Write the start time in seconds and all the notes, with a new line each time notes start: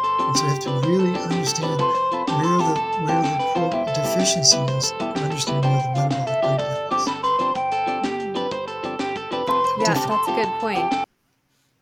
Already playing: G1 C6
0.04 A4, closed hi-hat
0.19 F3 C4 D4 G4, closed hi-hat
0.35 G1 G4, snare, closed hi-hat
0.51 closed hi-hat
0.66 F3 C4 D4 G4 B4, closed hi-hat
0.83 G1 C5, kick, closed hi-hat
0.99 A4, closed hi-hat
1.14 G1 F3 C4 D4 G4, kick, closed hi-hat
1.31 G1 G4, snare, closed hi-hat
1.47 A4, kick, closed hi-hat
1.62 E1 F3 C4 D4 G4 B4, closed hi-hat
1.79 F1 F3 C4 F4 A4 B4 C6, kick, closed hi-hat
1.94 C5, closed hi-hat
2.11 F3 C4 F4 A4 B5, closed hi-hat
2.27 F1 G4 A5, snare, closed hi-hat
2.43 A4 C6, closed hi-hat
2.59 F3 C4 F4 G4 A4 A5, closed hi-hat
2.76 F1 A4, kick, closed hi-hat
2.92 closed hi-hat
3.08 F1 F3 C4 F4 G4 A4 G5, closed hi-hat
3.24 F1 A4, snare, closed hi-hat
3.39 B4, snare, closed hi-hat
3.55 F1 F3 C4 F4 A4 C5 F5, closed hi-hat
3.71 E1 G3 B3 E4 G4 E5, kick, closed hi-hat
3.87 A4, closed hi-hat
4.03 G3 B3 E4 G4, closed hi-hat
4.19 E1 G4, snare, closed hi-hat
4.36 closed hi-hat
4.52 G3 B3 E4 G4 B4, closed hi-hat
4.68 E1 C5, kick, closed hi-hat
4.83 A4, closed hi-hat
5.00 E1 G3 B3 E4 G4, kick, closed hi-hat
5.15 E1 G4, snare, closed hi-hat
5.30 A4, kick, closed hi-hat
5.47 E1 G3 B3 E4 G4 B4, closed hi-hat
5.62 G1 F3 C4 D4 G4 C5 G5, kick, closed hi-hat
5.79 closed hi-hat
5.94 F3 C4 D4 G4 F5, closed hi-hat
6.10 G1 F5, muted clean electric guitar stroke, snare, closed hi-hat
6.26 A4 E5, closed hi-hat
6.42 F3 C4 D4 G4, closed hi-hat
6.58 G1 A4 D5, kick, closed hi-hat
6.75 closed hi-hat
6.90 G1 F3 C4 D4 G4 D6, closed hi-hat
7.07 G1 A4 B5, snare, closed hi-hat
7.23 B4 C6, snare, closed hi-hat
7.39 G1 F3 C4 D4 G4 C5, closed hi-hat
7.55 G1 G5, kick, closed hi-hat
7.71 A4, closed hi-hat
7.86 F3 C4 D4 G4, closed hi-hat
8.04 G1 G4, snare, closed hi-hat
8.20 closed hi-hat
8.35 F3 C4 D4 G4 B4, closed hi-hat
8.51 G1 C5, kick, closed hi-hat
8.68 A4, closed hi-hat
8.83 G1 F3 C4 D4 G4, kick, closed hi-hat
8.99 G1 G4, snare, closed hi-hat
9.16 A4, kick, closed hi-hat
9.31 E1 F3 C4 D4 G4 B4, closed hi-hat
9.47 F1 F3 C4 F4 A4 B4 C6, kick, closed hi-hat
9.64 C5, closed hi-hat
9.79 F3 C4 F4 A4 B5, closed hi-hat
9.94 F1 G4 A5, snare, closed hi-hat
10.09 A4 C6, closed hi-hat
10.26 F3 C4 F4 G4 A4 A5, closed hi-hat
10.43 F1 A4, kick, closed hi-hat
10.60 closed hi-hat
10.73 F1 F3 C4 G4 G5, closed hi-hat
10.77 F4 A4
10.91 F1 A4, snare, closed hi-hat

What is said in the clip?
And so you have to really understand where the where the quote deficiency is to understand where the metabolic breakdown is. Mm. Yeah, different. that's a good point.